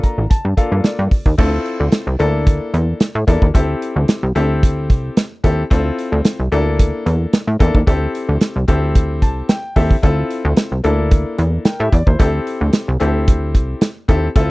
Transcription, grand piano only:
0.00 0.22 A#3 medium
0.00 0.22 D4 medium
0.00 0.22 F4 medium
0.00 0.22 A4 medium
0.00 0.28 A#5 medium
0.30 0.55 A5 medium
0.57 1.08 A#3 medium
0.57 1.08 D4 medium
0.57 1.08 F4 medium
0.57 1.08 A4 medium
0.57 0.82 F5 medium
0.84 1.35 D5 medium
1.38 2.06 C4 medium
1.38 2.06 E4 medium
1.38 2.06 F4 medium
1.38 2.06 A4 loud
2.19 3.06 A#3 medium
2.19 3.06 D4 medium
2.19 3.06 E4 medium
2.19 3.06 A4 loud
3.27 3.45 A#3 medium
3.27 3.45 D4 medium
3.27 3.45 E4 medium
3.27 3.45 A4 loud
3.54 4.22 C4 medium
3.54 4.22 E4 medium
3.54 4.23 G4 medium
3.54 4.23 A4 medium
4.35 5.22 C4 medium
4.35 5.22 E4 medium
4.35 5.23 G4 medium
4.35 5.23 A4 medium
5.44 5.61 C4 medium
5.44 5.61 E4 medium
5.44 5.61 G4 medium
5.44 5.61 A4 loud
5.70 6.39 C4 loud
5.70 6.39 E4 medium
5.70 6.39 F4 medium
5.70 6.39 A4 medium
6.52 7.39 A#3 loud
6.52 7.39 D4 medium
6.52 7.39 E4 medium
6.52 7.39 A4 loud
7.59 7.77 A#3 medium
7.59 7.77 D4 medium
7.59 7.77 E4 medium
7.59 7.78 A4 loud
7.87 8.55 C4 medium
7.87 8.55 E4 medium
7.87 8.55 G4 medium
7.87 8.55 A4 loud
8.68 9.55 C4 medium
8.68 9.55 E4 medium
8.68 9.55 G4 medium
8.68 9.55 A4 medium
9.22 9.47 A5 medium
9.49 9.74 G5 medium
9.76 9.93 C4 medium
9.76 9.94 E4 medium
9.76 9.94 G4 medium
9.76 9.94 A4 loud
9.76 10.01 E5 medium
10.02 10.71 C4 medium
10.02 10.71 E4 medium
10.02 10.71 F4 medium
10.02 10.71 A4 loud
10.84 11.71 A#3 medium
10.84 11.71 D4 medium
10.84 11.65 E4 medium
10.84 11.65 A4 medium
11.65 11.79 A#4 medium
11.65 11.79 G5 medium
11.80 11.92 G4 medium
11.80 11.92 E5 medium
11.92 12.06 D5 medium
12.07 12.18 E4 medium
12.07 12.32 C5 medium
12.19 12.87 C4 medium
12.19 12.87 E4 medium
12.19 12.88 G4 medium
12.19 12.88 A4 loud
13.00 13.87 C4 medium
13.00 13.87 E4 medium
13.00 13.87 G4 medium
13.00 13.87 A4 medium
14.08 14.26 C4 medium
14.08 14.26 E4 medium
14.08 14.26 G4 medium
14.08 14.26 A4 loud
14.35 14.50 C4 medium
14.35 14.50 E4 medium
14.35 14.50 F4 medium
14.35 14.50 A4 loud

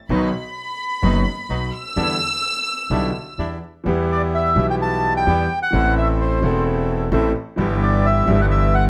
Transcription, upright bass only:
0.09 0.29 B1 medium
1.03 1.23 F#1 loud
1.49 1.69 B1 medium
1.96 2.16 E2 medium
2.90 3.10 B1 medium
3.38 3.58 E2 medium
3.86 4.53 E2 medium
4.56 5.23 B1 loud
5.27 5.46 E2 medium
5.73 6.39 A1 loud
6.42 7.09 E1 loud
7.12 7.31 A1 loud
7.58 8.24 G1 loud
8.27 8.89 G1 loud

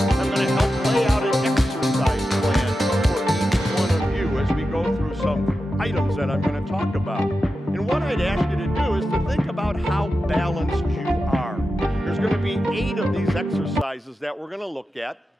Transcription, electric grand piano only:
0.11 0.82 C4 medium
0.11 0.82 D4 medium
0.11 0.82 G4 medium
0.11 0.82 C5 loud
0.85 2.04 C4 medium
0.85 2.04 D4 medium
0.85 2.04 G4 medium
0.85 2.04 E5 medium
2.07 2.77 A#3 medium
2.07 2.77 D4 medium
2.07 2.77 G4 medium
2.07 2.77 A4 medium
2.80 3.99 A#3 medium
2.80 3.99 D4 medium
2.80 3.99 G4 medium
2.80 3.99 C5 loud
4.02 7.89 A#3 medium
4.02 7.89 D4 medium
4.02 7.89 G4 medium
4.02 7.89 A#4 medium
7.92 11.79 A3 medium
7.92 11.79 D4 medium
7.92 11.79 F4 medium
7.92 11.79 A4 medium
11.82 13.81 A#3 medium
11.82 13.81 D4 medium
11.82 13.81 G4 medium
11.82 13.81 A#4 medium

